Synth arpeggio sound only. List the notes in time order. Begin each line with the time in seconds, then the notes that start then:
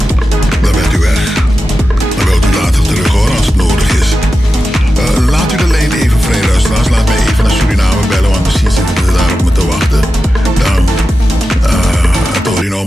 0.00 G#3
0.10 B3
0.21 G#3
0.42 G#3
0.52 G#3
0.63 G#3
0.74 B3
0.85 G#3
1.06 G#3
1.16 G#3
1.27 G#3
1.37 B3
1.48 G#3
1.69 G#3
1.79 G#3
1.90 G#3
2.00 B3
2.11 G#3
2.33 G#3
2.43 G#3
2.54 G#3
2.64 B3
2.75 G#3
2.96 G#3
3.06 G#3
3.17 G#3
3.27 B3
3.38 G#3
3.59 G#3
3.69 G#3
3.80 G#3
3.90 B3
4.02 G#3
4.23 G#3
4.33 G#3
4.44 G#3
4.54 B3
4.65 G#3
4.86 G#3
4.96 G#3
5.07 G#3
5.17 B3
5.28 G#3
5.38 G#3
5.49 B3
5.71 G#3
5.81 G#3
5.92 G#3
6.02 A3
6.13 A3
6.23 C4
6.34 A3
6.55 A3
6.65 A3
6.76 A3
6.86 C4
6.97 A3
7.18 A3
7.28 A3
7.39 A3
7.50 C4
7.61 A3
7.82 A3
7.92 A3
8.03 A3
8.13 C4
8.24 A3
8.45 A3
8.55 A3
8.66 A3
8.76 C4
8.87 A3
9.09 A3
9.19 A3
9.30 A3
9.40 C4
9.51 A3
9.72 A3
9.82 A3
9.93 A3
10.03 C4
10.14 A3
10.35 A3
10.45 A3
10.57 A3
10.67 C4
10.78 A3
10.99 A3
11.09 A3
11.20 A3
11.30 C4
11.41 A3
11.62 A3
11.72 A3
11.83 A3
11.93 C4
12.04 A3
12.15 A3
12.26 C4
12.35 A3
12.47 A3
12.57 B3